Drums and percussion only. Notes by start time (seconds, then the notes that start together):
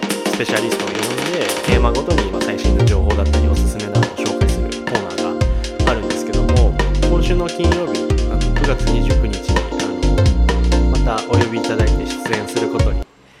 0.03 snare
0.10 snare, closed hi-hat, shaker
0.25 snare, closed hi-hat, shaker
0.33 kick, snare, closed hi-hat, shaker
0.49 snare
0.56 snare, closed hi-hat, shaker
0.72 snare, shaker
0.80 kick, snare, closed hi-hat, shaker
0.87 snare
0.95 snare
0.99 snare
1.03 snare, closed hi-hat, shaker
1.10 snare
1.18 snare, shaker
1.22 kick, snare, shaker
1.26 snare, closed hi-hat
1.34 snare
1.41 snare, closed hi-hat
1.45 snare
1.49 snare, closed hi-hat, shaker
1.57 snare
1.64 snare, shaker
1.68 kick, snare, closed hi-hat
1.95 closed hi-hat
2.10 kick, closed hi-hat
2.18 cross-stick, closed hi-hat
2.41 cross-stick, closed hi-hat
2.64 closed hi-hat
2.87 kick, closed hi-hat
3.10 cross-stick, closed hi-hat
3.26 closed hi-hat
3.33 closed hi-hat
3.56 closed hi-hat
3.80 closed hi-hat
3.95 closed hi-hat
4.03 cross-stick, closed hi-hat
4.26 closed hi-hat
4.41 kick
4.49 closed hi-hat
4.72 closed hi-hat
4.87 cross-stick
4.95 cross-stick, closed hi-hat
5.10 closed hi-hat
5.18 closed hi-hat
5.41 kick, closed hi-hat
5.64 closed hi-hat
5.80 kick, closed hi-hat
5.87 cross-stick, closed hi-hat
6.10 cross-stick, closed hi-hat
6.33 closed hi-hat
6.56 kick, closed hi-hat
6.79 cross-stick, closed hi-hat
6.95 closed hi-hat
7.02 closed hi-hat
7.26 closed hi-hat
7.49 closed hi-hat
7.64 closed hi-hat
7.72 cross-stick, closed hi-hat
7.95 closed hi-hat
8.10 kick
8.18 closed hi-hat
8.41 closed hi-hat
8.56 cross-stick
8.64 cross-stick, closed hi-hat
8.79 closed hi-hat
8.87 closed hi-hat
9.10 kick, closed hi-hat
9.33 closed hi-hat
9.49 kick, closed hi-hat
9.56 cross-stick, closed hi-hat
9.80 cross-stick, closed hi-hat
10.03 closed hi-hat
10.26 kick, closed hi-hat
10.49 cross-stick, closed hi-hat
10.64 closed hi-hat
10.72 closed hi-hat
10.95 closed hi-hat
11.18 closed hi-hat
11.33 closed hi-hat
11.41 cross-stick, closed hi-hat
11.64 closed hi-hat
11.79 kick
11.87 closed hi-hat
12.10 closed hi-hat
12.26 cross-stick
12.33 cross-stick, closed hi-hat
12.49 closed hi-hat
12.56 closed hi-hat
12.79 kick, closed hi-hat